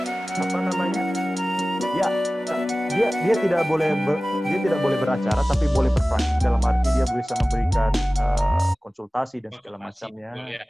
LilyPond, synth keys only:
\new Staff \with { instrumentName = "Synth keys" } { \time 4/4 \key b \minor \tempo 4 = 137 r8. <fis cis' ais'>8. r16 <fis cis' e'>4. r16 <fis cis' ais'>8 | <b fis' d''>8. <b fis' d''>8. r16 <b fis' d''>4. r16 <b fis' cis''>8 | r8. <g d' b'>8. r16 <g d' b'>4. r16 <g d' b'>8 | r1 |
r1 | }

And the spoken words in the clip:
apa namanya? Ya dia dia tidak boleh ber, dia tidak boleh beracara tapi boleh berpraktik dalam arti dia bisa memberikan uh, konsultasi dan segala macamnya ya.